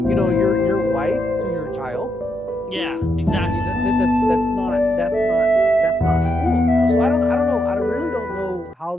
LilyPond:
<<
  \new Staff \with { instrumentName = "Flute" } { \time 3/4 \key g \major \tempo 4 = 62 c''2 r4 | a''4. d''8 e''4 | fis''16 g''16 fis''16 e''16 d''4 b'4 | }
  \new Staff \with { instrumentName = "Grand piano" } { \time 3/4 \key g \major a,,16 e'16 g'16 b'16 d''16 b'16 g'16 b'16 d''16 b'16 e'16 e,16 | g,,8 b8 a'8 d''8 a'8 g'8 | e,8 b8 a'8 fis''8 a'8 g'8 | }
>>